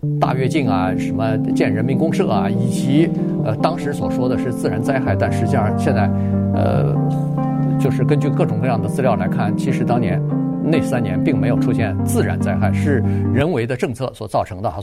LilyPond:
<<
  \new Staff \with { instrumentName = "Synth keys" } { \clef bass \time 4/4 \key d \phrygian \tempo 4 = 143 d8 c'8 d8 c'8 d4 d8 c'8 | ees8 g8 ees8 g8 ees4 ees8 g8 | d8 c'8 d8 c'8 d4 d8 c'8 | g8 bes8 g8 bes8 g4 g8 bes8 |
d8 c'8 d8 c'8 d4 d8 c'8 | ees8 g8 ees8 g8 ees4 ees8 g8 | d8 c'8 d8 c'8 d4 d8 c'8 | g8 bes8 g8 bes8 g4 g8 bes8 | }
  \new Staff \with { instrumentName = "Tine electric piano" } { \clef bass \time 4/4 \key d \phrygian d8 f4 a8 d8 c'8 d8 d'8 | f8 g4 bes8 f8 ees'8 f8 f'8 | d8 f4 a8 d8 c'8 d8 d'8 | g,8 d4 g8 g,8 bes8 g,8 d'8 |
d8 f4 a8 d8 c'8 d8 d'8 | f8 g4 bes8 f8 ees'8 f8 f'8 | d8 f4 a8 d8 c'8 d8 d'8 | g,8 d4 g8 g,8 bes8 g,8 d'8 | }
>>